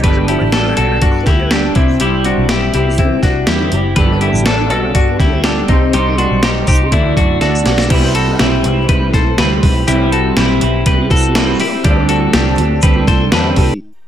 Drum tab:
CC |----------------|----------------|----------------|----------------|
HH |x-x-x-x-x-x-x-x-|x-x-x-x-x-x-x-x-|x-x-x-x-x-x-x-x-|x-x-x-x-x-x-x-x-|
SD |----o-----o-o---|----o-----o-o---|----o-----o-o---|----o-------o-oo|
BD |o-------o-o---o-|--------o-o-----|o-------o-o---o-|------o-o-o-----|

CC |x---------------|----------------|----------------|
HH |x-x-x-x-x-x-x-o-|x-x-x-x-x-x-x-o-|x-x-x-x-x-x-x-o-|
SD |----o-----o-o---|----o-----o-o---|----o-----o-o---|
BD |o-------o-o---o-|--------o-o-----|o-------o-o---o-|